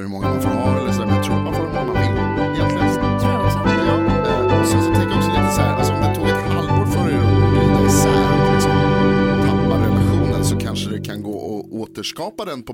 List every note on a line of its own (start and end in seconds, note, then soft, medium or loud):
0.21 0.31 G1 soft
0.21 0.29 G2 soft
0.21 0.37 D3 soft
0.21 0.37 G3 soft
0.21 0.63 C4 medium
0.21 0.30 D4 soft
0.21 0.37 C5 soft
0.21 0.31 C5 soft
0.21 1.11 C5 soft
0.21 0.67 E5 soft
0.21 0.28 G5 soft
0.21 0.31 G5 soft
0.43 0.52 G1 soft
0.43 0.51 G2 soft
0.43 0.52 D4 soft
0.43 0.53 C5 soft
0.43 0.52 G5 soft
0.43 1.50 A5 soft
0.63 0.73 G1 soft
0.63 0.71 G2 soft
0.63 0.74 D4 soft
0.63 0.80 A4 medium
0.63 0.75 C5 soft
0.63 1.08 D5 soft
0.63 0.72 G5 soft
0.83 0.94 G1 soft
0.83 0.94 G2 soft
0.83 0.96 G4 medium
0.87 0.95 D4 soft
0.87 0.97 C5 soft
0.87 0.96 G5 soft
0.96 1.10 E4 medium
1.07 1.16 G1 soft
1.07 1.15 G2 soft
1.07 1.22 D3 soft
1.07 1.22 G3 soft
1.07 1.16 D4 soft
1.07 1.96 A4 soft
1.07 1.23 C5 soft
1.07 1.18 C5 soft
1.07 1.31 D5 soft
1.07 1.16 G5 soft
1.11 1.53 D4 medium
1.29 1.38 G1 soft
1.29 1.38 G2 soft
1.29 1.38 D4 soft
1.29 1.95 C5 soft
1.29 1.40 C5 soft
1.29 1.38 G5 soft
1.50 1.59 G1 soft
1.50 1.58 G2 medium
1.50 1.60 D4 soft
1.50 1.67 E4 medium
1.50 1.61 C5 soft
1.50 1.94 G5 soft
1.50 1.60 G5 soft
1.67 1.81 D4 medium
1.72 1.81 G1 medium
1.72 1.80 G2 soft
1.72 1.82 D4 soft
1.72 1.83 C5 soft
1.72 1.82 G5 soft
1.82 1.95 F#4 medium
1.94 2.03 G1 medium
1.94 2.02 G2 medium
1.94 2.55 G2 medium
1.94 2.09 D3 medium
1.94 2.09 G3 medium
1.94 2.02 D4 soft
1.94 2.38 E4 medium
1.94 2.38 G4 soft
1.94 2.78 B4 soft
1.94 2.09 B4 medium
1.94 2.04 B4 soft
1.94 2.03 G5 medium
1.94 2.19 G5 soft
2.15 2.24 G1 medium
2.15 2.24 G2 medium
2.15 2.24 D4 soft
2.15 2.26 B4 soft
2.15 2.23 G5 soft
2.15 2.36 A5 medium
2.36 2.46 G1 medium
2.36 2.45 G2 medium
2.36 2.80 D4 medium
2.36 2.45 D4 soft
2.36 2.60 B4 medium
2.36 2.45 G5 soft
2.36 3.20 B5 medium
2.40 2.48 B4 soft
2.58 2.66 G1 medium
2.58 2.66 G2 soft
2.58 2.68 D4 soft
2.58 2.67 B4 soft
2.58 2.79 C5 medium
2.58 2.67 G5 soft
2.79 2.89 G1 medium
2.79 2.88 G2 medium
2.79 2.95 D3 medium
2.79 2.95 G3 medium
2.79 3.42 B3 medium
2.79 2.88 D4 soft
2.79 3.04 B4 medium
2.79 2.95 B4 medium
2.79 2.88 B4 medium
2.79 3.22 D5 medium
2.79 2.88 G5 medium
3.01 3.10 G1 medium
3.01 3.09 G2 medium
3.01 3.09 D4 soft
3.01 3.11 B4 soft
3.01 3.67 D5 medium
3.01 3.10 G5 medium
3.21 3.31 G1 medium
3.21 3.30 G2 medium
3.21 3.30 D4 medium
3.21 3.32 B4 medium
3.21 3.65 D5 medium
3.21 3.32 G5 medium
3.21 3.64 B5 medium
3.42 3.52 G1 medium
3.42 3.50 G2 medium
3.42 3.50 D4 medium
3.42 3.51 B4 medium
3.42 3.54 G5 medium
3.63 3.74 G1 medium
3.63 3.72 G2 medium
3.63 3.79 C3 medium
3.63 3.79 A3 medium
3.63 3.72 C4 medium
3.63 4.05 E4 medium
3.63 3.80 B4 medium
3.63 3.74 B4 medium
3.63 4.49 C5 medium
3.63 4.07 E5 medium
3.63 6.25 A5 medium
3.67 3.75 A5 medium
3.85 3.94 G1 medium
3.85 3.93 G2 medium
3.85 3.93 C4 medium
3.85 3.95 B4 medium
3.85 3.96 A5 medium
4.07 4.17 G1 medium
4.07 4.15 G2 medium
4.07 4.15 C4 medium
4.07 4.15 B4 medium
4.07 4.22 B4 loud
4.07 4.53 E5 medium
4.07 4.16 A5 medium
4.23 4.36 A4 medium
4.28 4.37 G1 medium
4.28 4.37 G2 medium
4.28 4.37 C4 medium
4.28 4.37 B4 medium
4.28 4.36 A5 medium
4.36 4.51 F#4 medium
4.48 4.57 G1 medium
4.48 4.58 G2 medium
4.48 4.63 C3 medium
4.48 4.64 A3 medium
4.48 4.57 C4 medium
4.48 5.36 E4 medium
4.48 4.65 B4 medium
4.48 4.92 B4 medium
4.48 4.58 B4 medium
4.48 4.74 D5 medium
4.48 4.57 A5 medium
4.69 4.79 G1 medium
4.69 4.78 G2 medium
4.69 4.79 C4 soft
4.69 4.78 B4 medium
4.69 4.95 C5 medium
4.69 4.77 A5 medium
4.91 4.99 G1 medium
4.91 5.00 G2 medium
4.91 5.01 C4 medium
4.91 5.35 A4 medium
4.91 5.01 B4 medium
4.91 5.16 B4 medium
4.91 5.01 A5 medium
5.12 5.21 G1 medium
5.12 5.21 G2 medium
5.12 5.22 C4 medium
5.12 5.23 B4 medium
5.12 5.36 C5 medium
5.12 5.20 A5 medium
5.32 5.43 G2 medium
5.32 5.49 D3 medium
5.32 5.49 F#3 medium
5.32 5.77 D4 medium
5.32 5.50 A4 medium
5.32 5.43 A4 medium
5.32 5.43 F#5 medium
5.36 5.44 G1 medium
5.36 5.44 D4 medium
5.36 5.59 A4 medium
5.36 5.78 D5 medium
5.57 5.65 G1 medium
5.57 5.65 G2 medium
5.57 5.66 D4 medium
5.57 5.66 A4 medium
5.57 6.23 C5 medium
5.57 5.67 F#5 medium
5.77 5.87 G1 medium
5.77 5.87 G2 medium
5.77 5.87 D4 medium
5.77 5.92 F#4 medium
5.77 5.89 A4 medium
5.77 6.10 E5 medium
5.77 5.87 F#5 soft
5.91 6.07 E4 medium
6.00 6.09 G1 medium
6.00 6.08 G2 soft
6.00 6.09 D4 soft
6.00 6.11 A4 soft
6.00 6.10 F#5 soft
6.05 6.22 F#4 medium
6.20 6.30 G2 medium
6.20 6.38 D3 medium
6.20 6.38 G3 medium
6.20 6.32 D4 soft
6.20 6.65 G4 medium
6.20 6.89 B4 soft
6.20 6.39 B4 medium
6.20 6.89 D5 medium
6.20 6.32 G5 soft
6.24 6.32 G1 soft
6.24 6.32 B4 soft
6.24 6.91 G5 soft
6.30 6.37 G2 soft
6.38 6.44 G2 soft
6.45 6.55 G1 medium
6.45 6.53 G2 medium
6.45 6.51 G2 soft
6.45 6.53 D4 soft
6.45 6.53 B4 soft
6.45 6.54 G5 soft
6.52 6.59 G2 soft
6.60 6.67 G2 soft
6.67 6.76 G1 soft
6.67 6.75 G2 medium
6.67 6.77 D4 soft
6.67 6.78 B4 soft
6.67 6.76 A5 medium
6.77 6.83 G2 medium
6.85 6.92 G2 medium
6.89 6.99 G1 medium
6.89 6.97 G2 medium
6.89 6.99 D4 soft
6.89 6.99 B4 soft
6.89 7.09 G5 soft
6.93 7.00 G2 medium
7.01 7.08 G2 medium
7.10 10.47 G1 medium
7.10 10.46 G2 medium
7.10 7.19 G2 medium
7.10 10.44 D3 medium
7.10 10.45 G3 medium
7.10 10.47 D4 medium
7.10 10.47 G4 medium
7.10 10.47 B4 medium
7.10 10.48 B4 medium
7.10 10.47 D5 medium
7.10 10.45 G5 medium
7.10 10.46 G5 medium
7.19 7.26 G2 medium
7.26 7.33 G2 medium
7.33 7.39 G2 medium
7.39 7.46 G2 medium
7.46 7.53 G2 medium
7.53 7.60 G2 medium
7.60 7.66 G2 medium
7.66 7.73 G2 medium
7.74 7.80 G2 medium
7.80 7.87 G2 medium
7.88 7.95 G2 medium
7.95 8.02 G2 medium
8.03 8.10 G2 medium
8.10 8.17 G2 medium
8.17 8.24 G2 medium
8.24 8.31 G2 medium
8.31 8.38 G2 medium
8.39 8.46 G2 medium
8.46 8.53 G2 medium
8.53 8.60 G2 medium
8.60 8.67 G2 medium
8.67 8.74 G2 medium
8.74 8.81 G2 medium
8.81 8.88 G2 medium
8.88 8.95 G2 medium
8.95 9.02 G2 medium
9.02 9.09 G2 medium
9.10 9.16 G2 medium
9.16 9.23 G2 medium
9.24 9.31 G2 medium
9.31 9.38 G2 medium
9.38 9.45 G2 medium
9.45 9.52 G2 medium
9.52 9.59 G2 medium
9.59 9.66 G2 medium
9.66 9.73 G2 medium
9.73 9.80 G2 medium
9.80 9.87 G2 medium
9.87 9.94 G2 medium
9.94 10.01 G2 medium
10.01 10.08 G2 medium
10.08 10.15 G2 medium
10.16 10.23 G2 medium
10.23 10.30 G2 medium
10.30 10.37 G2 medium
10.37 10.44 G2 medium
10.44 10.51 G2 medium